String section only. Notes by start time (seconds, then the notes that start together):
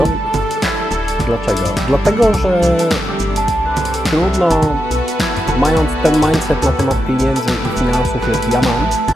0.05 G3 D4 A4
2.34 C3
4.62 B3 F#4 B4
6.91 A3 E4 B4